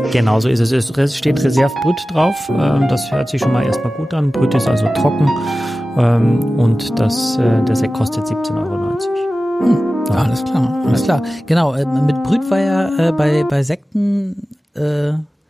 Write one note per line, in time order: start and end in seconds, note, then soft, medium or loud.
0.00 1.25 C3 medium
0.00 1.25 A#3 soft
0.00 1.26 D#4 medium
0.00 0.11 A#4 medium
1.26 1.54 C3 soft
1.26 1.54 A#3 soft
1.26 1.54 D#4 medium
1.57 1.77 A#5 medium
1.76 2.20 G#5 loud
2.20 2.83 G5 loud
2.49 2.93 A#2 medium
2.49 2.94 G3 medium
2.49 2.94 C#4 medium
2.81 3.10 F5 medium
3.12 3.19 D#5 medium
3.40 3.69 A#2 medium
3.40 3.69 G3 soft
3.40 3.69 C#4 medium
3.40 3.62 C#5 medium
3.61 3.73 C5 medium
3.72 4.01 C#5 medium
4.34 4.93 A2 medium
4.34 4.94 F#3 medium
4.34 4.94 C#4 medium
4.34 4.53 B4 medium
4.54 4.66 C#5 medium
4.66 4.86 D#5 medium
4.86 4.96 E5 loud
4.96 6.16 G#2 medium
4.96 6.17 F3 medium
4.96 6.17 C4 medium
4.96 5.28 G#5 loud
5.27 5.48 A#5 loud
5.46 6.36 G5 loud
6.20 7.40 C#3 medium
6.20 7.40 D#3 medium
6.20 7.40 G#3 medium
6.85 7.17 A#3 medium
7.16 8.10 C4 loud
7.43 7.82 A#2 medium
7.43 7.83 C#3 medium
7.43 7.83 G3 medium
7.43 7.83 C4 medium
7.43 7.83 F4 medium
8.09 8.66 D#4 loud
8.64 8.71 G4 medium
8.69 9.01 F4 loud
9.00 9.33 G4 loud
9.31 9.92 F4 loud
9.60 10.61 G3 medium
9.60 10.61 A#3 medium
9.60 10.61 C4 medium
9.60 10.62 D#4 medium
9.93 10.26 D#4 medium
10.24 11.05 C4 medium
10.84 11.08 G3 medium
10.84 11.09 A#3 medium
10.84 11.09 C4 medium
10.84 11.09 D#4 medium
11.06 11.37 A#3 medium
11.79 12.43 C4 medium
12.42 13.05 C#4 medium
13.03 13.35 D#4 loud
13.33 13.50 F4 loud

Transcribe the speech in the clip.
Genau so ist es. Es steht Reserve-Brüt drauf. Ähm, das hört sich schon mal erstmal gut an. Brüt ist also trocken. Ähm, und das, äh, der Sekt kostet 17,90 Euro. Hm. Ja, alles klar, alles klar. Genau, äh, mit Brüt war ja äh, bei, bei Sekten, äh,